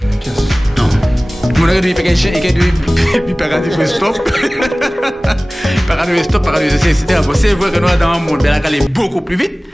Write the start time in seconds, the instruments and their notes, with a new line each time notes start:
Already playing: fingered electric bass G#2, french horn section D#3 F#3 B3 G#4
0.12 closed hi-hat, shaker
0.24 open hi-hat, shaker
0.38 fingered electric bass G#1, synth pluck B3 D#4 G#4, closed hi-hat, shaker
0.51 kick, snare, clap, shaker
0.64 fingered electric bass G#1, closed hi-hat, shaker
0.77 fingered electric bass G#1, open hi-hat, shaker
0.91 fingered electric bass A1, closed hi-hat, shaker
1.03 fingered electric bass B1, synth pluck F#3 A3 B3 D#4 A4 D#5, french horn section A3 F#4, kick, shaker
1.17 closed hi-hat, shaker
1.29 open hi-hat, shaker
1.43 fingered electric bass B2, synth pluck F#3 A3 B3 D#4 A4 D#5, closed hi-hat, shaker
1.56 fingered electric bass B1, kick, snare, clap, shaker
1.70 synth pluck C#5, closed hi-hat, shaker
1.82 open hi-hat, shaker
1.96 synth pluck B4, closed hi-hat, shaker
2.08 fingered electric bass B2, kick, shaker
2.22 synth pluck F#3 A3 B3 D#4 A4, closed hi-hat, shaker
2.35 synth pluck D#5, open hi-hat, shaker
2.49 fingered electric bass B1, closed hi-hat, shaker
2.61 fingered electric bass D#2, kick, snare, clap, shaker
2.76 closed hi-hat, shaker
2.87 fingered electric bass E2, french horn section E3 B3 G#4, synth pluck B3 E4 G#4, open hi-hat, shaker
3.02 closed hi-hat, shaker
3.14 synth pluck B4
3.54 synth pluck B3 E4 F#4 B4
3.80 synth pluck C#5
4.07 synth pluck B4
4.19 synth pluck B4
4.59 synth pluck B3 E4 G#4
4.72 synth pluck B4
4.98 synth pluck B4
5.24 fingered electric bass F#1, french horn section C#3 A3 F#4, synth pluck A3 C#4 F#4 G#4 C#5, kick, shaker
5.38 closed hi-hat, shaker
5.51 open hi-hat, shaker
5.64 fingered electric bass F#2, synth pluck A3 C#4 F#4 G#4 C#5 D#5, closed hi-hat, shaker
5.77 fingered electric bass F#1, kick, snare, clap, shaker
5.91 synth pluck B4, closed hi-hat, shaker
6.03 open hi-hat, shaker
6.17 synth pluck A4, closed hi-hat, shaker
6.29 fingered electric bass F#2, kick, shaker
6.43 synth pluck A3 C#4 F#4 G#4 C#5, closed hi-hat, shaker
6.56 synth pluck C#5, open hi-hat, shaker
6.70 fingered electric bass F#1, closed hi-hat, shaker
6.82 fingered electric bass G#1, kick, snare, clap, shaker
6.96 closed hi-hat, shaker
7.08 fingered electric bass F#1, synth pluck A4, open hi-hat, shaker
7.23 closed hi-hat, shaker
7.34 fingered electric bass G#1, french horn section D#3 G#3 B3 G#4, synth pluck B3 D#4 G#4 B4, kick, shaker
7.49 closed hi-hat, shaker
7.61 open hi-hat, shaker
7.75 fingered electric bass G#2, synth pluck B3 D#4 G#4 B4, closed hi-hat, shaker
7.87 fingered electric bass G#1, kick, snare, clap, shaker
8.01 synth pluck C#5, closed hi-hat, shaker
8.14 open hi-hat, shaker
8.27 synth pluck B4, closed hi-hat, shaker
8.40 fingered electric bass G#2, synth pluck B4, kick, shaker
8.54 closed hi-hat, shaker
8.67 open hi-hat, shaker
8.80 fingered electric bass G#1, synth pluck B3 D#4 G#4, closed hi-hat, shaker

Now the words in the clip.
Qu'est-ce? Non. Mon gars, il peut il peut pas dire stop. Pas dire stop, ceci, etc. Bon, c'est vrai que nous, dans un monde, ben, aller beaucoup plus vite.